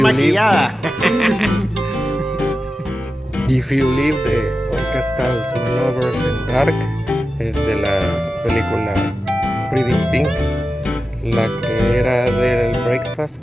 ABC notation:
X:1
M:4/4
L:1/8
Q:"Swing" 1/4=128
K:Am
V:1 name="Steel-string acoustic guitar"
z2 A B c G B c- | c6 z2 | A c3 e2 e d- | d ^c B A3 z2 |
d f3 a2 a g- | g ^f e d3 z2 | B d3 e2 e d |]
V:2 name="Clarinet"
z2 E G A E G G- | G6 z2 | F A3 c2 c B- | B A G E3 z2 |
A d3 f2 f e- | e d c A3 z2 | G B3 B2 B B |]
V:3 name="Steel-string acoustic guitar"
[E,G,CEA] z [E,G,CEA] z [E,G,CEA] z [E,G,CEA] z | [D,F,_B,DG] z [D,F,B,DG] z [C,G,B,EG] z [C,G,B,EG] z | [F,CEA] z [F,CEA] z [F,CEA] z [F,CEA] z | [E,B,DG] z [E,B,DG] z [^C,E,A,^CG] z [C,E,A,CG] z |
[D,F,CDA] z [D,F,CDA] z [D,F,CDA] z [D,F,CDA] z | [E,G,CEA] z [E,G,CEA] z [D,A,C^FA] z [D,A,CFA] z | [G,B,EG] z [G,B,EG] z [G,B,EG] z [G,B,EG] z |]
V:4 name="Upright bass" clef=bass
A,,,4 B,,,2 A,,,2 | G,,,4 C,,4 | F,,,2 G,,,2 A,,,2 C,,2 | B,,, z G,,,2 A,,,2 ^C,,2 |
D,,2 E,, z F,,2 G,,2 | A,,2 E,,2 D,,2 A,,,2 | G,,,2 ^G,,, z =G,,,2 B,,,2 |]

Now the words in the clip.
maquillada. If You Leave the Orchestral's Maneuvers in Dark es de la película Pretty in Pink, la que era del Breakfast